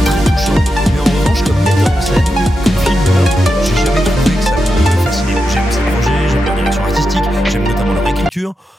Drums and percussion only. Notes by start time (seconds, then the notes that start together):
0.06 closed hi-hat
0.11 closed hi-hat
0.26 kick, closed hi-hat
0.46 closed hi-hat
0.56 kick
0.66 closed hi-hat
0.86 kick, snare, closed hi-hat
1.06 snare, closed hi-hat
1.26 kick, closed hi-hat
1.46 kick, closed hi-hat
1.66 closed hi-hat
1.71 closed hi-hat
1.86 kick, closed hi-hat
2.06 closed hi-hat
2.16 kick
2.26 closed hi-hat
2.46 kick, closed hi-hat
2.66 snare, closed hi-hat
2.86 cross-stick, closed hi-hat
3.06 closed hi-hat
3.26 closed hi-hat
3.31 closed hi-hat
3.46 closed hi-hat
3.66 closed hi-hat
3.86 closed hi-hat
4.06 cross-stick, snare, closed hi-hat
4.26 snare, closed hi-hat
4.46 closed hi-hat
4.66 closed hi-hat
4.86 closed hi-hat
4.91 closed hi-hat
5.86 clap
7.46 clap